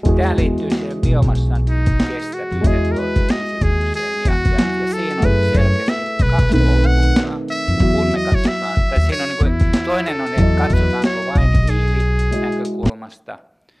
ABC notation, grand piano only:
X:1
M:4/4
L:1/8
Q:"Swing 16ths" 1/4=93
K:E
V:1 name="Grand piano"
[E,G,FG]8 | [G,EFd]6 [F,EFg]2 | [A,EGB]4 [D,A,=C^AB]4 | [F,EFe]8 |
[F,EFd]6 [G,EFd]2 |]